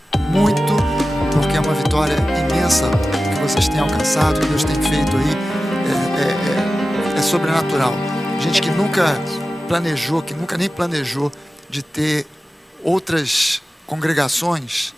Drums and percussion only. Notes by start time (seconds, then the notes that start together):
0.14 kick, closed hi-hat
0.46 closed hi-hat
0.57 closed hi-hat
0.78 kick, cross-stick, closed hi-hat
0.99 snare, clap, closed hi-hat
1.32 closed hi-hat
1.64 closed hi-hat
1.85 kick, closed hi-hat
2.07 closed hi-hat
2.18 kick
2.50 closed hi-hat
2.71 closed hi-hat
2.93 kick
3.03 closed hi-hat
3.14 cross-stick, snare, clap
3.25 closed hi-hat
3.36 closed hi-hat
3.57 kick, closed hi-hat
3.89 closed hi-hat
4.00 closed hi-hat
4.21 kick, cross-stick, closed hi-hat
4.42 snare, clap, closed hi-hat
4.75 closed hi-hat
5.07 closed hi-hat